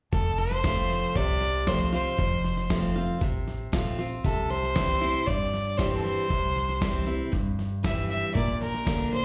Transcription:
0.13 upright bass F1, steel-string acoustic guitar F2, fiddle A4, kick, snare
0.38 fiddle C5, snare
0.51 snare
0.64 steel-string acoustic guitar F3 A3 C4 F4, kick, snare, hi-hat pedal
0.90 snare
1.16 upright bass C2, steel-string acoustic guitar C3, fiddle D5, kick, snare
1.41 snare
1.67 steel-string acoustic guitar F3 A3 C4 F4, fiddle C5, kick, snare, hi-hat pedal
1.93 steel-string acoustic guitar C4 F4, fiddle C5, snare
2.18 upright bass F1, steel-string acoustic guitar F2, kick, snare
2.44 snare
2.57 snare
2.70 steel-string acoustic guitar F3 A3 C4 F4, kick, snare, hi-hat pedal
2.96 steel-string acoustic guitar C4 F4, snare
3.21 upright bass A1, steel-string acoustic guitar C3, kick, snare
3.48 snare
3.72 upright bass A#1, steel-string acoustic guitar F3 A3 C4 F4, kick, snare, hi-hat pedal
3.98 steel-string acoustic guitar C4 F4, snare
4.24 upright bass C2, steel-string acoustic guitar C3, fiddle A4, kick, snare
4.50 fiddle C5, snare
4.63 snare
4.75 steel-string acoustic guitar E3 G3 C4 E4, kick, snare, hi-hat pedal
5.01 steel-string acoustic guitar C4 E4, snare
5.26 upright bass G2, steel-string acoustic guitar G2, fiddle D5, kick, snare
5.54 snare
5.77 steel-string acoustic guitar E3 G3 C4 E4, fiddle C5, kick, snare, hi-hat pedal
5.97 fiddle A4
6.03 fiddle C5, snare
6.30 upright bass C2, steel-string acoustic guitar C3, kick, snare
6.56 snare
6.69 snare
6.81 steel-string acoustic guitar E3 G3 C4 E4, kick, snare, hi-hat pedal
7.06 steel-string acoustic guitar C4 E4, snare
7.32 steel-string acoustic guitar G2, upright bass G2, kick, snare
7.59 snare
7.83 steel-string acoustic guitar E3 G3 C4 E4, fiddle E5, kick, snare, hi-hat pedal
8.10 fiddle E5, snare
8.35 upright bass A#1, steel-string acoustic guitar A#2, fiddle D5, kick, snare
8.62 fiddle A#4, snare
8.74 snare
8.85 steel-string acoustic guitar D3 A#3 D4 F4, kick, snare, hi-hat pedal
9.13 fiddle C5, snare

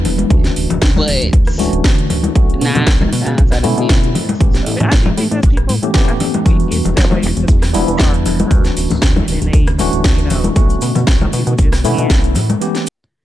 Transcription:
Already playing: tine electric piano E3 G3 B3 D4 E4
0.05 analog synth bass E1, open hi-hat, low conga
0.18 closed hi-hat, high conga
0.30 analog synth bass D2, tine electric piano E3 A3 C#4 D4 F#4, kick, closed hi-hat
0.44 snare, closed hi-hat
0.56 analog synth bass D1, open hi-hat
0.70 analog synth bass D1, closed hi-hat, low conga
0.82 analog synth bass D2, kick, cross-stick, snare, closed hi-hat
0.96 high conga, low conga
1.08 analog synth bass D1, open hi-hat
1.22 analog synth bass D1, closed hi-hat
1.33 analog synth bass D2, kick, closed hi-hat
1.47 cross-stick, closed hi-hat
1.58 analog synth bass D1, tine electric piano E3 A3 C#4 D4 F#4, open hi-hat, high conga
1.73 analog synth bass D1, closed hi-hat
1.84 analog synth bass D2, kick, snare, closed hi-hat
1.99 closed hi-hat
2.10 analog synth bass D1, open hi-hat, low conga
2.23 closed hi-hat, high conga
2.35 analog synth bass B1, tine electric piano D3 A3 B3 C#4 F#4, kick, closed hi-hat
2.50 closed hi-hat
2.61 analog synth bass B2, open hi-hat
2.75 analog synth bass B2, closed hi-hat, low conga
2.87 analog synth bass B1, kick, cross-stick, snare, closed hi-hat
3.01 high conga, low conga
3.12 analog synth bass B2, open hi-hat
3.26 analog synth bass B2, closed hi-hat
3.38 analog synth bass B1, kick, closed hi-hat
3.52 cross-stick, snare, open hi-hat
3.63 analog synth bass B2, tine electric piano D3 A3 B3 C#4 E4, open hi-hat, high conga
3.77 analog synth bass B2, closed hi-hat
3.89 analog synth bass B1, kick, snare, closed hi-hat
4.04 closed hi-hat
4.15 analog synth bass A2, open hi-hat, low conga
4.29 closed hi-hat, high conga
4.40 analog synth bass A1, tine electric piano E3 A3 B3 C#4 G4, kick, closed hi-hat
4.54 snare, closed hi-hat
4.66 analog synth bass A2, open hi-hat
4.80 analog synth bass A2, closed hi-hat, low conga
4.92 analog synth bass A1, kick, cross-stick, snare, closed hi-hat
5.06 high conga, low conga
5.17 analog synth bass A2, open hi-hat
5.31 analog synth bass A2, closed hi-hat
5.43 analog synth bass A1, kick, closed hi-hat
5.57 cross-stick, closed hi-hat
5.68 analog synth bass A2, open hi-hat, high conga
5.82 analog synth bass A2, tine electric piano E3 A3 B3 C#4 G4, closed hi-hat
5.94 analog synth bass A1, tine electric piano E3 A3 B3 C#4 G4, kick, snare, closed hi-hat
6.08 closed hi-hat
6.20 analog synth bass A2, open hi-hat, low conga
6.34 closed hi-hat, high conga
6.45 analog synth bass E2, tine electric piano E3 G3 B3 D4 F#4, kick, closed hi-hat, shaker
6.60 closed hi-hat, shaker
6.71 analog synth bass E1, open hi-hat, shaker
6.85 analog synth bass E1, closed hi-hat, low conga, shaker
6.97 analog synth bass E2, kick, cross-stick, snare, closed hi-hat, shaker
7.11 high conga, low conga, shaker
7.23 analog synth bass E1, open hi-hat, shaker
7.37 analog synth bass E1, closed hi-hat, shaker
7.48 analog synth bass E2, kick, closed hi-hat, shaker
7.62 cross-stick, snare, open hi-hat, shaker
7.73 analog synth bass E1, tine electric piano E3 G3 B3 D4 E4, open hi-hat, high conga, shaker
7.88 analog synth bass E1, closed hi-hat, shaker
7.99 analog synth bass E2, kick, snare, closed hi-hat, shaker
8.14 closed hi-hat, shaker
8.25 analog synth bass E1, open hi-hat, low conga, shaker
8.39 closed hi-hat, high conga, shaker
8.50 analog synth bass D2, tine electric piano E3 A3 C#4 D4 F#4, kick, closed hi-hat, shaker
8.64 snare, closed hi-hat, shaker
8.76 analog synth bass D1, open hi-hat, shaker
8.90 analog synth bass D1, closed hi-hat, low conga, shaker
9.02 analog synth bass D2, kick, cross-stick, snare, closed hi-hat, shaker
9.16 high conga, low conga, shaker
9.28 analog synth bass D1, open hi-hat, shaker
9.41 analog synth bass D1, closed hi-hat, shaker
9.53 analog synth bass D2, kick, closed hi-hat, shaker
9.67 cross-stick, closed hi-hat, shaker
9.78 analog synth bass D1, tine electric piano E3 A3 C#4 D4 F#4, open hi-hat, high conga, shaker
9.93 analog synth bass D1, closed hi-hat, shaker
10.04 analog synth bass D2, kick, snare, closed hi-hat, shaker
10.18 closed hi-hat, shaker
10.30 analog synth bass D1, open hi-hat, low conga, shaker
10.44 closed hi-hat, high conga, shaker
10.55 analog synth bass B1, tine electric piano D3 A3 B3 C#4 F#4, kick, closed hi-hat, shaker
10.70 closed hi-hat, shaker
10.81 analog synth bass B2, open hi-hat, shaker
10.95 analog synth bass B2, closed hi-hat, low conga, shaker
11.07 analog synth bass B1, kick, cross-stick, snare, closed hi-hat, shaker
11.21 high conga, low conga, shaker
11.33 analog synth bass B2, open hi-hat, shaker
11.46 analog synth bass B2, closed hi-hat, shaker
11.58 analog synth bass B1, kick, closed hi-hat, shaker
11.72 cross-stick, snare, open hi-hat, shaker
11.84 analog synth bass B2, tine electric piano D3 A3 B3 C#4 E4, open hi-hat, high conga, shaker
11.97 analog synth bass B2, closed hi-hat, shaker
12.10 analog synth bass B1, kick, snare, closed hi-hat, shaker
12.23 closed hi-hat, shaker
12.35 analog synth bass A2, open hi-hat, low conga, shaker
12.49 closed hi-hat, high conga, shaker
12.60 tine electric piano E3 A3 B3 C#4 G4, closed hi-hat, shaker
12.75 snare, closed hi-hat, shaker

